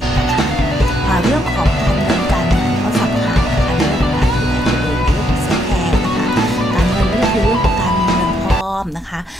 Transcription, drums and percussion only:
0.16 kick medium
0.37 snare loud
0.37 open hi-hat medium
0.59 kick medium
0.80 kick loud
0.80 open hi-hat soft
1.03 snare soft
1.23 snare loud
1.23 open hi-hat soft
1.66 kick loud
1.66 open hi-hat medium
1.87 kick medium
2.09 snare loud
2.09 open hi-hat medium
2.30 kick medium
2.51 kick loud
2.51 open hi-hat medium
2.74 snare soft
2.94 snare medium
2.94 open hi-hat soft
3.36 kick loud
3.36 open hi-hat medium
3.58 kick medium
3.79 snare loud
3.79 open hi-hat medium
4.00 kick medium
4.22 kick loud
4.22 open hi-hat medium
4.65 snare loud
4.65 open hi-hat soft
5.07 kick loud
5.07 open hi-hat medium
5.29 kick medium
5.50 snare loud
5.50 open hi-hat medium
5.72 kick medium
5.93 kick loud
5.93 open hi-hat medium
6.36 snare loud
6.36 open hi-hat soft
6.79 kick loud
6.79 open hi-hat medium
7.00 kick medium
7.22 snare loud
7.22 open hi-hat medium
7.43 kick medium
7.64 kick loud
7.64 open hi-hat medium
8.07 snare loud
8.07 open hi-hat soft
8.50 kick loud
8.50 open hi-hat medium

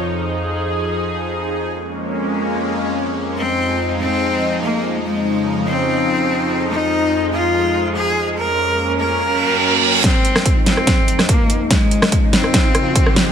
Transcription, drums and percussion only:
0.04 closed hi-hat medium
0.25 closed hi-hat soft
0.46 closed hi-hat medium
0.66 closed hi-hat soft
0.87 closed hi-hat medium
1.08 closed hi-hat soft
1.29 closed hi-hat medium
1.50 closed hi-hat soft
1.71 closed hi-hat medium
1.91 closed hi-hat soft
2.12 closed hi-hat medium
2.33 closed hi-hat soft
2.54 closed hi-hat medium
2.75 closed hi-hat soft
2.96 closed hi-hat medium
3.16 closed hi-hat soft
3.37 closed hi-hat medium
3.58 closed hi-hat soft
3.79 closed hi-hat medium
4.00 closed hi-hat soft
4.21 closed hi-hat medium
4.41 closed hi-hat soft
4.62 closed hi-hat medium
4.83 closed hi-hat soft
5.04 closed hi-hat medium
5.25 closed hi-hat soft
5.46 closed hi-hat medium
5.66 closed hi-hat soft
5.87 closed hi-hat medium
6.29 closed hi-hat medium
6.50 closed hi-hat soft
6.71 closed hi-hat medium
6.91 closed hi-hat soft
7.12 closed hi-hat medium
7.33 closed hi-hat soft
7.54 closed hi-hat medium
7.75 closed hi-hat soft
7.96 closed hi-hat medium
8.16 closed hi-hat medium
8.37 closed hi-hat medium
8.58 closed hi-hat soft
8.79 closed hi-hat medium
9.00 closed hi-hat medium
9.21 closed hi-hat medium
9.41 closed hi-hat medium
9.62 closed hi-hat medium
9.83 closed hi-hat medium
10.04 kick medium
10.04 snare soft
10.04 closed hi-hat medium
10.25 closed hi-hat soft
10.36 cross-stick medium
10.36 snare soft
10.46 kick medium
10.46 closed hi-hat medium
10.66 snare soft
10.66 closed hi-hat medium
10.77 cross-stick soft
10.87 kick medium
10.87 snare soft
10.87 closed hi-hat medium
11.08 closed hi-hat medium
11.19 cross-stick soft
11.19 snare soft
11.29 kick loud
11.29 closed hi-hat medium
11.50 closed hi-hat medium
11.71 kick medium
11.71 snare soft
11.71 closed hi-hat medium
11.91 closed hi-hat medium
12.02 cross-stick medium
12.02 snare soft
12.12 kick medium
12.12 closed hi-hat medium
12.33 snare medium
12.33 closed hi-hat medium
12.44 cross-stick soft
12.54 kick medium
12.54 snare medium
12.54 closed hi-hat medium
12.75 cross-stick medium
12.75 closed hi-hat soft
12.96 kick medium
12.96 closed hi-hat medium
13.06 cross-stick medium
13.16 snare medium
13.16 closed hi-hat medium

